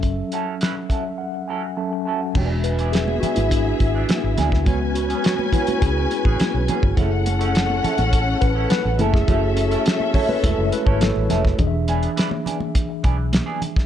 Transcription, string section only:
X:1
M:4/4
L:1/8
Q:1/4=104
K:F#m
V:1 name="String section"
z8 | [B,Ge]8 | [CBg]8 | [CAf]6- [CAf] [CAe]- |
[CAe]8 | z8 |]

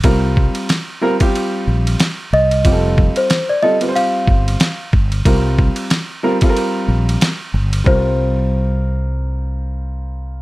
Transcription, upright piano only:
X:1
M:4/4
L:1/16
Q:"Swing 16ths" 1/4=92
K:Cdor
V:1 name="Upright piano"
[G,CFB]4 z2 [G,CFB] [G,CFG]4- [G,CFG] z4 | [G,CFGA]4 z2 [G,CFA] [G,CF=Bc]4- [G,CFBc] z4 | [G,CFB]4 z2 [G,CFB] [G,CFAB]4- [G,CFAB] z4 | [G,CFB]16 |]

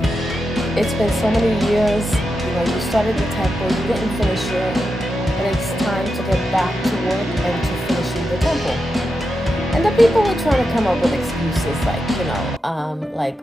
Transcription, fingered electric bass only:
X:1
M:4/4
L:1/8
Q:1/4=114
K:E
V:1 name="Fingered electric bass" clef=bass
E,,, E,,, E,,, E,,, E,,, E,,, E,,, G,,, | E,,, E,,, E,,, E,,, E,,, E,,, E,,, A,,, | B,,, B,,, B,,, B,,, B,,, B,,, B,,, D,, | B,,, B,,, B,,, B,,, B,,, B,,, B,,, F,,, |
E,,, E,,, E,,, E,,, E,,, E,,, E,,, G,,, | E,,, E,,, E,,, E,,, E,,, E,,, E,,, C,, |]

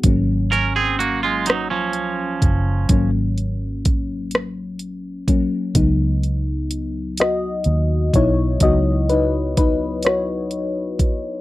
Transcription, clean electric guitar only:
X:1
M:6/8
L:1/16
Q:3/8=42
K:G#phr
V:1 name="Clean electric guitar"
z2 [C^A] [^B,G] [^A,F] [G,^E] [F,D] [^E,C]4- [E,C]- | [^E,C] z8 z3 | z12 | z12 |]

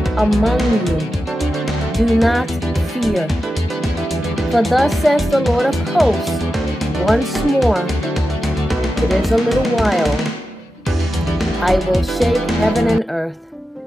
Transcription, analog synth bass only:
X:1
M:4/4
L:1/16
Q:1/4=111
K:Em
V:1 name="Analog synth bass" clef=bass
B,,, z B,,, B,,, B,,, z F,,, z D,, z D,, z D,, z A,,, D,, | E,, z E,, E,, E,, z E,,, z E,, z E,, z E,, z E,, E,, | E,, z E,, E,, E,, z E,,, z E,, z E,, z E,, z E,, E,, | D,, z D,, D,, D,, z D,,, z D,, z D,, z D,, z D,, D,, |
B,,, z B,,, B,,, B,,, z F,,, z B,,, z B,,, z4 z | E,, z E,, E,, E,, z E,,, z E,, z E,, z E,, z E,, E,, |]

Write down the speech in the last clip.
among you. Do not fear. For thus says the Lord of hosts, once more, it is a little while, I will shake heaven and earth,